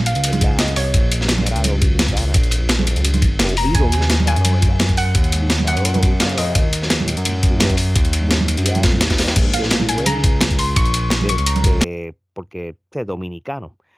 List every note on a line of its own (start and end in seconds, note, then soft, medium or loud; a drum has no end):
0.00 0.14 A#1 loud
0.06 0.61 F5 loud
0.06 closed hi-hat medium
0.06 ride medium
0.15 0.75 C#2 medium
0.15 closed hi-hat soft
0.15 ride soft
0.24 closed hi-hat loud
0.24 ride medium
0.33 closed hi-hat soft
0.33 high conga medium
0.41 kick loud
0.41 closed hi-hat medium
0.41 ride medium
0.59 0.77 D#5 medium
0.59 snare loud
0.59 closed hi-hat loud
0.59 ride medium
0.68 closed hi-hat soft
0.76 0.92 C2 loud
0.76 1.09 C#5 medium
0.76 open hi-hat medium
0.76 ride medium
0.94 1.54 A#1 loud
0.94 kick loud
0.94 closed hi-hat medium
0.94 ride medium
1.12 closed hi-hat medium
1.12 ride medium
1.21 snare soft
1.28 snare loud
1.28 closed hi-hat loud
1.28 ride loud
1.38 high conga medium
1.46 closed hi-hat medium
1.46 ride medium
1.56 2.33 C#2 medium
1.56 closed hi-hat soft
1.64 closed hi-hat loud
1.64 ride medium
1.64 high conga medium
1.82 kick loud
1.82 closed hi-hat medium
1.82 ride medium
1.99 snare loud
1.99 closed hi-hat medium
1.99 ride medium
1.99 high conga medium
2.08 kick medium
2.08 closed hi-hat soft
2.17 open hi-hat medium
2.17 ride medium
2.34 2.95 A#1 loud
2.34 kick loud
2.34 closed hi-hat medium
2.34 ride medium
2.44 closed hi-hat soft
2.51 closed hi-hat medium
2.51 ride medium
2.69 snare loud
2.69 closed hi-hat medium
2.69 ride medium
2.79 high conga loud
2.87 closed hi-hat medium
2.87 ride medium
2.96 3.23 C#2 medium
2.96 closed hi-hat soft
2.96 ride soft
3.04 closed hi-hat medium
3.04 ride medium
3.14 closed hi-hat soft
3.14 high conga loud
3.22 3.41 G#1 medium
3.22 kick loud
3.22 closed hi-hat medium
3.22 ride medium
3.39 3.73 F1 medium
3.39 snare loud
3.39 closed hi-hat medium
3.39 ride loud
3.49 closed hi-hat soft
3.57 3.74 A#5 loud
3.57 open hi-hat medium
3.57 ride medium
3.75 4.35 D#2 loud
3.75 4.07 G#5 loud
3.75 kick loud
3.75 closed hi-hat medium
3.75 ride medium
3.92 closed hi-hat medium
3.92 ride medium
4.01 snare soft
4.09 snare loud
4.09 closed hi-hat medium
4.09 ride medium
4.20 high conga medium
4.27 5.00 G#5 loud
4.27 closed hi-hat medium
4.27 ride medium
4.36 5.14 F#2 medium
4.36 closed hi-hat soft
4.45 closed hi-hat medium
4.45 ride medium
4.45 high conga medium
4.62 kick loud
4.62 closed hi-hat medium
4.62 ride medium
4.79 snare loud
4.79 closed hi-hat medium
4.79 ride medium
4.79 high conga medium
4.89 kick medium
4.89 closed hi-hat soft
4.97 5.67 F#5 loud
4.97 open hi-hat medium
4.97 ride medium
5.15 5.75 D#2 loud
5.15 kick loud
5.15 closed hi-hat medium
5.15 ride medium
5.24 closed hi-hat soft
5.32 closed hi-hat medium
5.32 ride medium
5.50 snare loud
5.50 closed hi-hat medium
5.50 ride medium
5.60 high conga medium
5.67 6.22 F#5 loud
5.67 closed hi-hat medium
5.67 ride medium
5.77 6.37 F#2 medium
5.77 closed hi-hat soft
5.77 ride soft
5.85 closed hi-hat medium
5.85 ride medium
5.94 closed hi-hat soft
5.94 high conga medium
6.03 kick loud
6.03 closed hi-hat medium
6.03 ride medium
6.20 6.29 F5 medium
6.20 snare loud
6.20 closed hi-hat medium
6.20 ride medium
6.29 closed hi-hat soft
6.37 6.54 F2 loud
6.37 6.71 D#5 medium
6.37 open hi-hat medium
6.37 ride medium
6.55 7.16 D#2 loud
6.55 kick loud
6.55 closed hi-hat medium
6.55 ride medium
6.73 closed hi-hat medium
6.73 ride medium
6.82 snare soft
6.90 snare loud
6.90 closed hi-hat medium
6.90 ride medium
7.00 high conga medium
7.08 closed hi-hat medium
7.08 ride medium
7.17 7.94 F#2 loud
7.17 closed hi-hat soft
7.25 closed hi-hat medium
7.25 ride medium
7.25 high conga medium
7.43 kick loud
7.43 closed hi-hat medium
7.43 ride medium
7.60 snare loud
7.60 closed hi-hat medium
7.60 ride medium
7.60 high conga medium
7.70 kick medium
7.70 closed hi-hat soft
7.77 open hi-hat medium
7.77 ride medium
7.96 8.56 D#2 loud
7.96 kick loud
7.96 closed hi-hat medium
7.96 ride medium
8.05 closed hi-hat soft
8.13 closed hi-hat medium
8.13 ride medium
8.31 snare loud
8.31 closed hi-hat medium
8.31 ride medium
8.40 high conga medium
8.48 closed hi-hat medium
8.48 ride medium
8.57 8.85 F#2 medium
8.57 closed hi-hat soft
8.57 ride soft
8.66 closed hi-hat loud
8.66 ride medium
8.75 closed hi-hat soft
8.75 high conga medium
8.83 9.03 F2 medium
8.83 kick loud
8.83 snare loud
8.83 closed hi-hat medium
8.83 ride medium
8.92 high conga medium
9.01 9.35 D#2 medium
9.01 snare loud
9.01 closed hi-hat medium
9.01 ride medium
9.10 kick medium
9.10 snare loud
9.10 closed hi-hat soft
9.10 ride medium
9.18 snare loud
9.18 open hi-hat medium
9.18 ride medium
9.28 snare loud
9.28 ride medium
9.36 9.96 A#1 loud
9.36 kick loud
9.36 closed hi-hat loud
9.36 crash medium
9.36 ride medium
9.53 9.90 F5 medium
9.53 closed hi-hat medium
9.53 ride medium
9.63 snare soft
9.70 snare loud
9.70 closed hi-hat medium
9.70 ride medium
9.80 high conga medium
9.89 9.97 G#5 loud
9.89 closed hi-hat medium
9.89 ride medium
9.98 10.75 C#2 loud
9.98 closed hi-hat soft
10.06 10.60 A#5 loud
10.06 closed hi-hat loud
10.06 ride medium
10.06 high conga medium
10.24 kick loud
10.24 closed hi-hat medium
10.24 ride medium
10.40 snare loud
10.40 closed hi-hat loud
10.40 ride medium
10.40 high conga medium
10.50 kick medium
10.50 closed hi-hat soft
10.58 10.67 C6 loud
10.58 open hi-hat medium
10.58 ride medium
10.76 11.37 A#1 loud
10.76 11.28 C#6 loud
10.76 kick loud
10.76 closed hi-hat medium
10.76 ride medium
10.86 closed hi-hat soft
10.94 closed hi-hat medium
10.94 ride medium
11.10 snare loud
11.10 closed hi-hat medium
11.10 ride medium
11.21 high conga medium
11.29 11.47 C#6 loud
11.29 closed hi-hat medium
11.29 ride medium
11.38 11.84 C#2 medium
11.38 closed hi-hat soft
11.38 ride soft
11.46 11.79 A#5 loud
11.46 closed hi-hat loud
11.46 ride medium
11.56 closed hi-hat soft
11.56 high conga medium
11.64 kick loud
11.64 closed hi-hat medium
11.64 ride medium
11.81 snare loud
11.81 ride medium